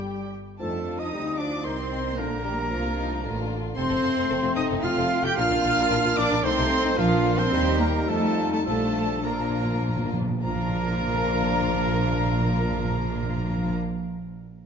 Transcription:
Already playing: double bass section G1, french horn section G3, viola section G3, cello section G3, bassoon G3, trumpet G4, clarinet G4, violin section G4 G5, cor anglais G4, flute G5
0.58 double bass section F2, timpani F2, bassoon F3, viola section A3, cello section A3, french horn section C4 D#4, violin section D4 F4 A5, clarinet F4, cor anglais A4, trumpet A4, flute A5
0.99 cello section D#4, viola section D#4, trumpet D#5, cor anglais D#5, flute D#6, violin section D#6
1.12 double bass section D2, bassoon G3, violin section C4, clarinet D#4
1.38 bassoon F3, cello section D4, viola section D4, violin section F4 D6, trumpet D5, cor anglais D5, flute D6
1.64 double bass section C2, bassoon D#3, viola section C4, cello section C4, violin section D#4 C6, clarinet D#4, trumpet C5, cor anglais C5, flute C6
1.91 clarinet C4, violin section D#4
2.17 double bass section A#1, bassoon D3, cello section A#3, viola section A#3, french horn section A#3 D4, violin section D4 F4 A#5, clarinet D4, cor anglais A#4, trumpet A#4, flute A#5
2.44 bassoon G3, violin section G4
2.70 double bass section C2, bassoon F3, clarinet D4, violin section F4
2.98 violin section D#4
3.23 double bass section A1, bassoon D3, violin section D4 F4, clarinet F4
3.76 double bass section F1, bassoon A3, french horn section A3 C4, clarinet C4, violin section C4 A4 C6, viola section C4, cello section C4, trumpet C5, cor anglais C5, flute C6
3.90 double bass section F1, violin section C4 A4
4.03 double bass section F1, violin section A3 F4
4.16 double bass section F1, violin section C4 A4
4.30 double bass section F1, violin section C4 A4
4.43 double bass section F1, violin section A3 F4
4.56 double bass section F1, violin section C4 A4 D#6, viola section D#4, cello section D#4, trumpet D#5, cor anglais D#5, flute D#6
4.70 double bass section F1, violin section C4 A4
4.83 double bass section F1, violin section A3 F4 F6, viola section F4, cello section F4, trumpet F5, cor anglais F5, flute F6
4.97 double bass section F1, violin section C4 A4
5.23 double bass section F1, violin section A3 F4 G6, viola section G4, cello section G4, cor anglais G5, trumpet G5, flute G6
5.36 double bass section A#1, french horn section A#3 D4, bassoon A#3, clarinet D4, violin section D4 A#4 F6, viola section F4, cello section F4, trumpet F5, cor anglais F5, flute F6
5.50 double bass section A#1, violin section D4 A#4
5.64 double bass section A#1, violin section A#3 F4
5.77 double bass section A#1, violin section D4 A#4
5.90 double bass section A#1, violin section D4 A#4
6.05 double bass section A#1, violin section A#3 F4
6.17 double bass section A#1, viola section D4, violin section D4 A#4 D6, cello section D4, trumpet D5, cor anglais D5, flute D6
6.31 double bass section A#1, violin section D4 A#4
6.44 double bass section C2, french horn section A3 D#4, bassoon A3, viola section C4, cello section C4, violin section C4 D#4 C6, clarinet D#4, trumpet C5, cor anglais C5, flute C6
6.57 double bass section C2, violin section D#4 A4
6.85 double bass section C2, violin section C4 D#4
6.98 double bass section A#1, timpani A#2, viola section F3, cello section F3, bassoon A#3, french horn section A#3 D4, clarinet D4, violin section D4 A#4 F5, trumpet F4, cor anglais F4, flute F5
7.24 violin section A4
7.38 viola section C4, cello section C4, trumpet C5, cor anglais C5, violin section C6, flute C6
7.52 double bass section D#2, bassoon G3, french horn section G3 D#4, violin section D#4 G4, clarinet D#4
7.79 viola section A#3, cello section A#3, trumpet A#4, cor anglais A#4, flute A#5, violin section A#5
8.08 double bass section F2, bassoon F3, viola section A3, cello section A3, violin section D#4 F4 A5, clarinet D#4, trumpet A4, cor anglais A4, flute A5
8.50 viola section A3, cello section A3, trumpet A4, cor anglais A4, flute A5, violin section A5
8.64 double bass section A#1, timpani A#2, bassoon F3, viola section A3, cello section A3, violin section D4 F4 A5, clarinet D4, french horn section D4, trumpet A4, cor anglais A4, flute A5
8.82 timpani A#2
8.99 timpani A#2
9.07 timpani A#2
9.15 timpani A#2
9.23 timpani A#2, bassoon F3, french horn section F3, cello section A#3, viola section A#3, violin section D4 F4 A#5, clarinet D4, trumpet A#4, cor anglais A#4, flute A#5
9.40 timpani A#2
9.48 timpani A#2
9.57 timpani A#2
9.65 timpani A#2
9.73 timpani A#2
9.81 timpani A#2
9.89 timpani A#2
9.97 timpani A#2
10.05 timpani A#2
10.13 timpani A#2
10.22 timpani A#2
10.29 timpani A#2
10.42 double bass section A#1, timpani A#2, french horn section F3 D4, bassoon F3, cello section A#3, violin section D4 F4 A#5, clarinet D4, viola section A#4, cor anglais A#4, trumpet A#4, flute A#5
10.49 timpani A#2
10.55 timpani A#2
10.62 timpani A#2
10.69 timpani A#2
10.75 timpani A#2
10.81 timpani A#2
10.88 timpani A#2
10.95 timpani A#2
11.02 timpani A#2
11.08 timpani A#2
11.14 timpani A#2
11.21 timpani A#2
11.27 timpani A#2
11.35 timpani A#2
11.41 timpani A#2
11.47 timpani A#2
11.54 timpani A#2
11.61 timpani A#2
11.68 timpani A#2
11.74 timpani A#2
11.81 timpani A#2
11.87 timpani A#2
11.93 timpani A#2
11.99 timpani A#2
12.06 timpani A#2
12.12 timpani A#2
12.19 timpani A#2
12.26 timpani A#2
12.33 timpani A#2
12.40 timpani A#2
12.46 timpani A#2
12.52 timpani A#2
12.58 timpani A#2
12.65 timpani A#2
12.72 timpani A#2
12.78 timpani A#2
12.84 timpani A#2
12.90 timpani A#2
12.96 timpani A#2
13.03 timpani A#2
13.09 timpani A#2
13.16 timpani A#2
13.23 timpani A#2
13.29 timpani A#2
13.36 timpani A#2
13.43 timpani A#2
13.50 timpani A#2
13.56 timpani A#2
13.63 timpani A#2
13.70 timpani A#2

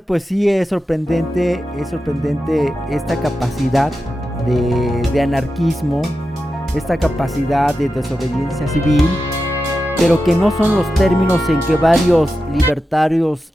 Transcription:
1.07 fingered electric bass C#2, upright piano C#3 A#3 D#4 F4, tonewheel organ F3 A#3 C#4 D#4 G#4
1.11 upright piano C#5
2.06 fingered electric bass D#2
2.41 upright piano G#5 C#6
2.58 upright piano F5 A#5
2.73 fingered electric bass G#1, upright piano D#5 G#5
2.91 upright piano C5 F5
3.05 fingered electric bass A#1, upright piano A#2 A#3 C#4, tonewheel organ G#3, snare
3.10 upright piano G#4 C5
3.24 snare
3.40 snare
3.57 snare
3.74 snare
3.91 snare
4.06 fingered electric bass C2, mid tom
4.23 mid tom
4.39 upright piano G#4 C#5, mid tom
4.55 upright piano A#4 D#5, floor tom
4.70 fingered electric bass C2, upright piano C5 F5 A#5, floor tom
4.87 upright piano D#5 G#5, floor tom
5.01 fingered electric bass C#2, upright piano C#3 A#3 D#4 F4, tonewheel organ D#4, kick, closed hi-hat
5.05 upright piano C#5
5.37 closed hi-hat
5.70 cross-stick, closed hi-hat
6.03 fingered electric bass D#2, cross-stick, closed hi-hat
6.36 upright piano G#5 C#6, closed hi-hat
6.53 upright piano F5 A#5
6.68 fingered electric bass F#1, kick, closed hi-hat
6.84 upright piano C5 F5
7.00 fingered electric bass G#1, upright piano G#2 A#3 F4 F#4, tonewheel organ F#3 C4 G#4 F5, kick, closed hi-hat
7.04 upright piano C5
7.35 closed hi-hat
7.68 cross-stick, closed hi-hat
8.01 fingered electric bass A#1, snare
8.19 snare
8.33 upright piano F4 A#4 A#5, high tom
8.49 upright piano F#4 C5, mid tom
8.65 fingered electric bass C2, upright piano A#4 D#5, horn section C5, mid tom
8.82 upright piano C5 F5, floor tom
8.97 fingered electric bass C#2, upright piano C#3 G#3 C#4 F4 C6, tonewheel organ F3 G#3 C#4 G#4, horn section F4 G#4 C#5, kick, crash
9.32 closed hi-hat, tambourine
9.64 snare, closed hi-hat, tambourine
9.95 fingered electric bass F1, upright piano G#3 D#4 F4 C#5, tonewheel organ A3 D#4 F4, horn section A4, snare, closed hi-hat, tambourine
9.99 upright piano A3, horn section C#4 D#4
10.31 closed hi-hat
10.63 fingered electric bass G#1, horn section G#4, closed hi-hat, tambourine
10.95 fingered electric bass A#1, upright piano A#2 G#3 C#4 F4, tonewheel organ G#3 A#3, horn section C#4 F4 A#4, kick, closed hi-hat
11.00 upright piano A#4
11.29 closed hi-hat, tambourine
11.61 closed hi-hat, tambourine
11.93 fingered electric bass F1, snare, closed hi-hat, tambourine
12.28 closed hi-hat
12.60 fingered electric bass C#2, horn section C5, kick, closed hi-hat, tambourine

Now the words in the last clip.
pues sí es sorprendente, es sorprendente esta capacidad de, anarquismo, esta capacidad de desobediencia civil, pero que no son los términos en que varios libertarios